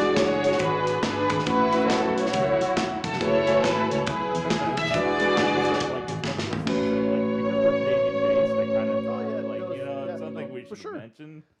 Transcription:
Already playing: fingered electric bass E1, tine electric piano E3, string section F#4 G#4 D5
0.01 tine electric piano G#3 D4 E4 F#4 G#4
0.16 fingered electric bass F#1, string section F#4 G#4 C#5, kick, snare, closed hi-hat
0.44 closed hi-hat
0.52 snare
0.59 fingered electric bass G#1, string section D4 G#4 B4, kick, closed hi-hat
0.87 closed hi-hat
1.03 fingered electric bass G1, string section D4 G#4 B4, kick, snare, closed hi-hat
1.30 fingered electric bass G#1, kick, closed hi-hat
1.39 snare
1.46 fingered electric bass A1, tine electric piano A2 A3 C#4 E4 F#4 B4, string section E4 F#4 B4, kick, closed hi-hat
1.72 tine electric piano A3 C#4 E4 F#4 B4, closed hi-hat
1.89 fingered electric bass B1, string section A4, kick, snare, closed hi-hat
2.16 string section E4 F#4 C#5, closed hi-hat
2.26 snare
2.33 fingered electric bass C#2, kick, closed hi-hat
2.59 fingered electric bass B1, closed hi-hat
2.77 fingered electric bass E1, kick, snare, closed hi-hat
3.04 fingered electric bass F1, string section A4, kick, closed hi-hat
3.13 snare
3.20 fingered electric bass F#1, tine electric piano A3 E4 F#4 G#4 B4, string section E4 A4 C#5, kick, closed hi-hat
3.47 tine electric piano A3 E4 F#4 A4 G#5, closed hi-hat
3.54 tine electric piano B4
3.63 fingered electric bass G#1, string section B4, kick, snare, closed hi-hat
3.90 fingered electric bass C#2, string section C#5, closed hi-hat
4.07 fingered electric bass B1, string section E4 G#4 B4, kick, closed hi-hat
4.35 fingered electric bass E2, closed hi-hat
4.50 fingered electric bass E1, kick, snare, closed hi-hat
4.77 fingered electric bass D#1, string section E5, kick, closed hi-hat
4.86 snare
4.94 fingered electric bass E1, tine electric piano E3 G#3 D4 E4 F#4 B4, string section F#4 G#4 D5, kick, closed hi-hat
5.20 tine electric piano G#3 D4 E4 F#4 B4, closed hi-hat
5.37 fingered electric bass F#1, kick, snare, closed hi-hat
5.65 closed hi-hat
5.73 snare
5.80 fingered electric bass E1, kick, closed hi-hat
6.08 fingered electric bass G#1, closed hi-hat
6.24 fingered electric bass G1, kick, snare
6.38 snare
6.51 fingered electric bass G#1, floor tom
6.65 tine electric piano A1 A3 C#4 F#4, fingered electric bass A1, string section C#5, kick, china
6.69 tine electric piano B4

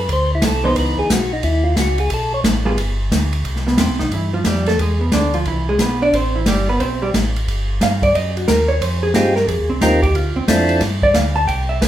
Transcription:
0.09 tonewheel organ D2 C5, kick, ride
0.35 tonewheel organ E4
0.42 tonewheel organ C2 A4, kick, snare, hi-hat pedal, ride
0.64 hollow-body jazz guitar E3 B3 D#4, tonewheel organ C5
0.75 tonewheel organ C#2 B4, kick, ride
0.97 tonewheel organ C#2 G#4
1.09 tonewheel organ B1 F#4, kick, snare, hi-hat pedal, ride
1.33 tonewheel organ D#4
1.43 tonewheel organ D#2 E4, kick, ride
1.64 tonewheel organ F4
1.76 tonewheel organ C#2 F#4, kick, snare, hi-hat pedal, ride
1.98 tonewheel organ G#4, ride
2.10 tonewheel organ B1 A4, kick, ride
2.34 tonewheel organ C#5
2.43 tonewheel organ A1, kick, snare, hi-hat pedal, ride
2.65 hollow-body jazz guitar G3 B3 F4 G#4
2.77 tonewheel organ G1, kick, ride
3.11 tonewheel organ D2, kick, snare, hi-hat pedal, ride
3.33 ride
3.44 tonewheel organ C2, kick, ride
3.56 snare
3.67 hollow-body jazz guitar B2 B3, snare
3.78 tonewheel organ E2, hollow-body jazz guitar C3 C4, kick, snare, hi-hat pedal, ride
3.89 tonewheel organ C2
3.99 tonewheel organ B1, hollow-body jazz guitar D#3 D#4, snare
4.11 tonewheel organ G2, hollow-body jazz guitar E3 E4, kick, ride
4.33 hollow-body jazz guitar F3 F4
4.44 tonewheel organ F2, hollow-body jazz guitar G3 G4, kick, snare, hi-hat pedal, ride
4.55 snare
4.66 hollow-body jazz guitar A3 A4, snare, ride
4.78 tonewheel organ E2, hollow-body jazz guitar G#3 G#4, kick, ride
5.01 hollow-body jazz guitar B2 B3
5.12 tonewheel organ D2, hollow-body jazz guitar D3 D4, kick, snare, hi-hat pedal, ride
5.34 hollow-body jazz guitar F3 F4, ride
5.45 tonewheel organ C2, hollow-body jazz guitar E3 E4, kick, ride
5.69 hollow-body jazz guitar G#3 G#4
5.79 tonewheel organ B1, hollow-body jazz guitar B3 B4, kick, snare, hi-hat pedal, ride
6.02 hollow-body jazz guitar D4 D5
6.12 tonewheel organ A1, hollow-body jazz guitar C4 C5, kick, ride
6.36 hollow-body jazz guitar E3 E4
6.45 tonewheel organ G1, hollow-body jazz guitar G3 G4, kick, snare, hi-hat pedal, ride
6.69 hollow-body jazz guitar B3 B4
6.80 tonewheel organ B1, hollow-body jazz guitar C4 C5, kick, ride
7.02 hollow-body jazz guitar G3 G4
7.13 tonewheel organ A1, kick, snare, hi-hat pedal, ride
7.36 ride
7.47 tonewheel organ G1, kick, ride
7.80 tonewheel organ G2, hollow-body jazz guitar F5, kick, snare, hi-hat pedal, ride
8.02 hollow-body jazz guitar D5, kick, ride
8.14 tonewheel organ F#2, hollow-body jazz guitar D#5, kick, ride
8.37 hollow-body jazz guitar F#4, ride
8.48 tonewheel organ D#2, hollow-body jazz guitar A#4, kick, snare, hi-hat pedal, ride
8.68 hollow-body jazz guitar C#5
8.81 tonewheel organ F2, hollow-body jazz guitar C5, kick, ride
9.03 hollow-body jazz guitar G#4
9.14 tonewheel organ G2 C4 D#4 F4 G4 G#4, hollow-body jazz guitar G4, kick, snare, hi-hat pedal, ride
9.36 hollow-body jazz guitar A#4, snare
9.48 tonewheel organ F2, hollow-body jazz guitar G#4, kick, ride
9.59 tonewheel organ D#2
9.70 tonewheel organ C2, hollow-body jazz guitar C4
9.81 tonewheel organ D#2 C4 D#4 F4 G4 A#4, hollow-body jazz guitar D#4, kick, snare, hi-hat pedal, ride
10.02 hollow-body jazz guitar G4, kick, ride
10.14 tonewheel organ D2, hollow-body jazz guitar F4, kick, ride
10.35 tonewheel organ D2, hollow-body jazz guitar C4
10.47 tonewheel organ F2 C4 D4 E4 F4 A4, kick, snare, hi-hat pedal, ride
10.69 ride
10.80 tonewheel organ G2, kick, snare, ride
11.02 hollow-body jazz guitar D5, kick
11.14 tonewheel organ D2, hollow-body jazz guitar F5, kick, snare, hi-hat pedal, ride
11.36 hollow-body jazz guitar A5
11.47 tonewheel organ C2, hollow-body jazz guitar G5, kick, ride
11.69 hollow-body jazz guitar E5
11.82 tonewheel organ B1, hollow-body jazz guitar B4, kick, snare, hi-hat pedal, ride

